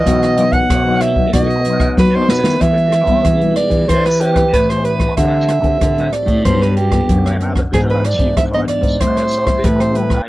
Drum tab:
HH |xxxxx-x-xxx-----|xxxxxxxxxxxxxxx-|x-xxxxxxx-xxxxx-|xxxxxxxxxxxxxxx-|
SD |-r--r-r-r--ro-oo|r-r-r-r-rr-r-r-r|r-r-r-r-rr-r-r-r|r-r-r-r-rr-r-r-r|
BD |o--oo--oo--oo---|o--oo--oo--oo--o|o--oo--oo--oo--o|o--oo--oo--oo--o|